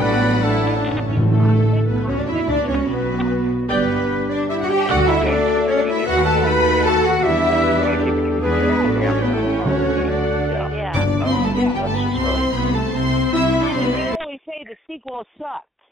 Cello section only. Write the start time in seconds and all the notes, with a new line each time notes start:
0.01 B3
0.44 A3
1.27 A3
1.88 B3
2.08 C#4
2.20 D4
2.29 E4
2.49 D4
2.69 C#4
2.89 B3
3.70 B3
4.31 D4
4.51 E4
4.63 F#4
4.70 G4
4.89 F#4
5.09 E4
5.29 D4
5.68 C#4
5.79 D4
5.88 E4
6.07 F#4
6.26 A4
6.46 B4
6.85 A4
7.05 F#4
7.24 E4
7.82 D4
8.41 B3
9.02 C#4
9.23 B3
9.35 A3
9.44 C#4
9.66 C#4
10.09 D4
10.95 G2
11.35 G2
11.75 G2
12.14 C3
12.54 C3
12.93 C3
13.32 C3
13.73 C3